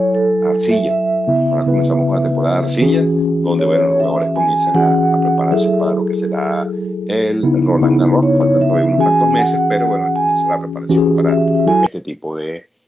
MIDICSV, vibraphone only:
0, 0, Header, 1, 2, 480
1, 0, Start_track
1, 0, Key_signature, 4, "major"
1, 0, Tempo, 769428
1, 1758, Time_signature, 4, 2, 24, 8
1, 7402, End_track
2, 0, Start_track
2, 0, Title_t, "Vibraphone"
2, 0, Program_c, 0, 11
2, 0, Note_on_c, 0, 73, 105
2, 92, Note_on_c, 0, 69, 90
2, 96, Note_off_c, 0, 73, 0
2, 441, Note_on_c, 0, 76, 93
2, 455, Note_off_c, 0, 69, 0
2, 494, Note_off_c, 0, 76, 0
2, 563, Note_on_c, 0, 76, 94
2, 1736, Note_off_c, 0, 76, 0
2, 2240, Note_on_c, 0, 73, 85
2, 2352, Note_off_c, 0, 73, 0
2, 2360, Note_on_c, 0, 73, 84
2, 2483, Note_off_c, 0, 73, 0
2, 2495, Note_on_c, 0, 76, 93
2, 2710, Note_off_c, 0, 76, 0
2, 2718, Note_on_c, 0, 80, 96
2, 2960, Note_on_c, 0, 78, 95
2, 2965, Note_off_c, 0, 80, 0
2, 3414, Note_off_c, 0, 78, 0
2, 3442, Note_on_c, 0, 76, 83
2, 3663, Note_off_c, 0, 76, 0
2, 5131, Note_on_c, 0, 73, 82
2, 5239, Note_off_c, 0, 73, 0
2, 5247, Note_on_c, 0, 73, 85
2, 5366, Note_off_c, 0, 73, 0
2, 5373, Note_on_c, 0, 76, 96
2, 5613, Note_off_c, 0, 76, 0
2, 5617, Note_on_c, 0, 80, 120
2, 5853, Note_on_c, 0, 78, 110
2, 5855, Note_off_c, 0, 80, 0
2, 6336, Note_on_c, 0, 80, 91
2, 6340, Note_off_c, 0, 78, 0
2, 6551, Note_off_c, 0, 80, 0
2, 7040, Note_on_c, 0, 76, 77
2, 7153, Note_off_c, 0, 76, 0
2, 7161, Note_on_c, 0, 76, 74
2, 7283, Note_off_c, 0, 76, 0
2, 7284, Note_on_c, 0, 80, 104
2, 7402, Note_off_c, 0, 80, 0
2, 7402, End_track
0, 0, End_of_file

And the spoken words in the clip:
arcilla. Ahora comenzamos con la temporada de arcilla, donde bueno, los jugadores comienzan a, prepararse para lo que será el Roland Garros. Faltan todavía unos cuantos meses, pero bueno, comienza la preparación para este tipo de